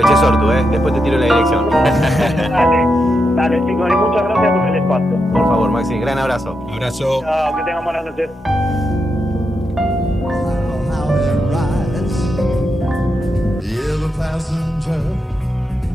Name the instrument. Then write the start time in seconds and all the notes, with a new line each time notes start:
grand piano
0.03 D2 D5 G5 B5 D6
0.25 A2
0.46 F3
0.68 C4
0.90 D4
1.11 E4
1.30 F4 F5 B5 D6 F6
1.53 C5
1.72 C2 A#4 D#5 G5 A#5
1.95 G2
2.15 D#3
2.37 C4
2.57 E2 B4 E5 G#5 B5
2.81 B2
3.03 F#3
3.25 B3
3.47 C#4
3.68 G#4
3.90 F#4 D5 G#5 B5 D6
4.13 G#4
4.35 F#2 C#5 F#5 A5 C#6
4.60 C#3
4.85 F#3
5.10 A3
5.32 B1 F#3 G#3 D4 F#4 B5
5.36 B4 E5 G#5
7.46 F#5 G#5
7.54 D6 F#6
8.45 G1 G5
8.69 D2
8.90 F3
9.12 D2
9.34 A#3
9.56 F3
9.77 G3 F5
9.99 F3
10.21 C4 F5 A#5
10.27 C6 A6
10.42 F3
10.66 A#3
10.88 D2
11.09 G1 D5
11.33 G2
11.54 F3
11.75 G2
11.96 G3
12.18 F3
12.38 G3 C5
12.61 F3
12.81 C4 F5 G5
12.88 C6 A6
13.03 F3
13.24 G3
13.45 G2